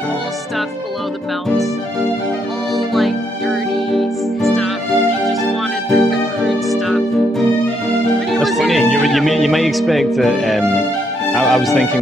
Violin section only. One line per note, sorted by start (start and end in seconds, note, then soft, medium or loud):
0.00 0.24 F#5 medium
0.23 0.47 D5 medium
0.47 1.18 C5 medium
1.47 1.74 D5 medium
1.79 1.83 G5 medium
1.83 2.19 F5 medium
2.20 2.31 G5 medium
2.33 2.43 D#5 medium
2.43 2.80 D5 medium
2.82 2.92 F5 medium
2.93 4.13 G5 medium
4.40 4.75 D5 loud
4.77 5.11 F5 loud
5.11 5.36 G5 loud
5.37 5.49 A5 loud
5.64 5.85 G5 loud
5.88 6.11 G5 loud
6.13 6.36 D#5 loud
6.35 7.08 D5 medium
7.38 7.69 D#5 medium
7.71 8.05 F5 loud
8.06 8.28 G5 medium
8.27 8.52 A5 loud
8.51 8.74 A#5 loud
8.73 8.97 A5 loud
8.98 9.22 G5 medium
9.21 9.92 D#5 medium
10.19 10.55 D5 medium
10.56 10.91 F5 loud
10.93 11.17 G5 medium
11.17 11.41 A5 loud
11.44 11.66 G5 loud
11.65 11.90 F#5 loud
11.91 12.00 D5 medium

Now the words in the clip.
all stuff below the belt. All like dirty stuff. They just wanted the the crude stuff. I mean, That's was funny. It, you, you, you, may, you might expect that. Um, I, I, was thinking